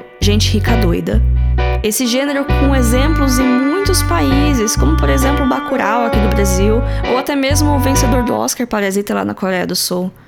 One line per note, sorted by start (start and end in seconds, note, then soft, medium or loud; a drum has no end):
0.01 muted clean electric guitar stroke soft
0.22 0.64 F#1 medium
0.67 0.89 A1 loud
0.67 0.83 F#4 medium
0.67 0.83 B4 medium
0.67 0.84 D5 medium
1.13 1.78 B1 medium
1.58 1.74 F#4 medium
1.58 1.74 B4 medium
1.58 1.75 D5 medium
2.05 4.73 D4 loud
2.49 2.92 B1 medium
2.49 2.65 F#4 medium
2.49 2.65 B4 medium
2.49 2.65 D5 medium
2.95 3.37 G#1 medium
3.40 3.56 F#4 medium
3.40 3.56 B4 medium
3.40 3.56 D5 medium
3.63 muted clean electric guitar stroke soft
3.86 4.28 F#1 medium
4.31 4.53 A1 medium
4.31 4.47 F#4 medium
4.31 4.47 B4 medium
4.31 4.47 D5 medium
4.77 5.42 B1 medium
4.77 5.71 D4 loud
5.22 5.38 F#4 medium
5.22 5.38 B4 medium
5.22 5.38 D5 medium
5.45 muted clean electric guitar stroke medium
5.69 7.24 C#4 loud
6.13 6.55 B1 medium
6.13 6.29 F#4 medium
6.13 6.29 B4 medium
6.13 6.29 D5 medium
6.59 7.01 G#1 medium
7.03 7.19 F#4 medium
7.03 7.20 B4 medium
7.03 7.20 D5 medium
7.27 muted clean electric guitar stroke soft
7.50 7.92 F#1 medium
7.50 8.38 B3 medium
7.94 8.17 A1 medium
7.94 8.10 F#4 medium
7.94 8.11 B4 medium
7.94 8.11 D5 medium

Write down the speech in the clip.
Gente rica doida. Esse gênero com exemplos em muitos países, como por exemplo Bacurau aqui do Brasil, ou até mesmo o vencedor do Oscar Parasita lá na Coreia do Sul.